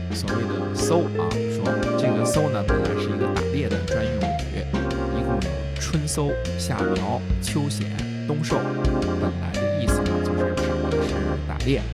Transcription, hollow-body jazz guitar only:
0.82 G#4
1.15 A4
1.35 A#4
1.67 C5
1.86 D5
2.03 D#5
2.21 D5
2.37 C5
2.70 A#4
2.89 G#4
3.21 G4
3.40 A#4
3.72 B4
3.91 C5
4.23 F5
5.46 C#5
6.29 C5
6.80 A#4
9.56 D5
10.41 C5
10.92 A#4

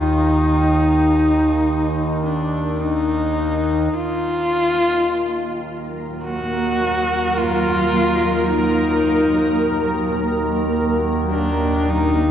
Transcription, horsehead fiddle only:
Already playing: D#4
2.26 D4
2.80 D#4
3.94 F4
6.23 F#4
7.37 F4
8.47 D#4
11.31 D4
11.90 D#4

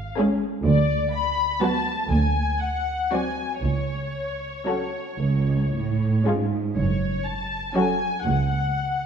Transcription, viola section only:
0.19 G#3 C#4
1.62 F#3 B3
3.12 F#3 C4
4.67 F#3 C#4
6.26 G#3 C#4
7.75 F#3 C#4

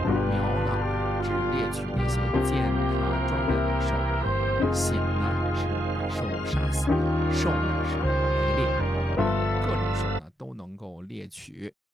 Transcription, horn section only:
0.07 D4 F4 B4
0.82 G4
1.20 F4
1.96 A#3 G4
3.10 E4 G4 A#4
4.23 C5
4.63 G#3 C4 F4
6.91 A#3 C#4 F4
8.02 F4 G4 C5
8.79 A#4
9.19 D4 F4 A4

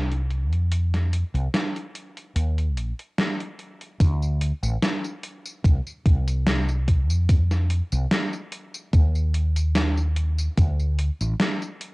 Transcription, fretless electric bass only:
Already playing: C2
0.52 F2
1.34 C2
2.36 D#2
2.77 A#1
4.00 D2
4.63 A1
5.64 C2
6.06 C2
7.10 F2
7.92 C2
8.93 D#2
10.58 D2
11.21 A1

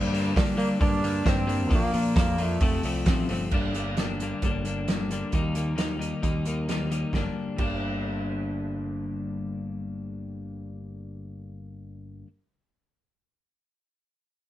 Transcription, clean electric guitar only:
Already playing: G2 D3 G3 A#3 D4
0.12 G2 D3 G3 A#3 D4
0.35 G2 D3 G3 A#3 D4
0.56 G2 D3 G3 A#3 D4
0.79 G2 D3 G3 A#3 D4
1.03 G2 D3 G3 A#3 D4
1.24 G2 D3 G3 A#3 D4
1.46 G2 D3 G3 A#3 D4
1.69 A#2 F3 A#3 D4
1.92 A#2 F3 A#3 D4
2.15 A#2 F3 A#3 D4
2.37 A#2 F3 A#3 D4
2.61 F2 C3 F3 A3 C4
2.83 F2 C3 F3 A3 C4
3.06 F2 C3 F3 A3 C4
3.29 F2 C3 F3 A3 C4
3.53 G2 D3 G3 A#3 D4
3.74 G2 D3 G3 A#3 D4
3.97 G2 D3 G3 A#3 D4
4.21 G2 D3 G3 A#3 D4
4.43 G2 D3 G3 A#3 D4
4.65 G2 D3 G3 A#3 D4
4.88 G2 D3 G3 A#3 D4
5.11 G2 D3 G3 A#3 D4
5.33 D#3 G3 A#3 D#4
5.55 D#3 G3 A#3 D#4
5.76 D#3 G3 A#3 D#4
5.99 D#3 G3 A#3 D#4
6.22 D#3 G3 A#3 D#4
6.46 D#3 G3 A#3 D#4
6.68 D#3 G3 A#3 D#4
6.91 D#3 G3 A#3 D#4
7.13 G2 D3 G3 A#3
7.17 D4
7.57 G2 D3 G3 A#3
7.61 D4

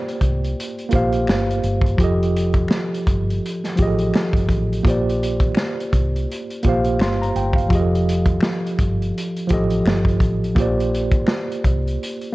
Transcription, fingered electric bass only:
0.22 C2
0.93 A#1
1.28 G1
1.64 G1
1.99 F1
3.07 G1
3.79 A1
4.34 G1
4.49 A1
4.85 A#1
5.93 C2
6.65 A#1
6.99 G1
7.36 G1
7.71 F1
8.79 G1
9.51 A1
9.85 G1
10.21 A1
10.57 A#1
11.65 C2

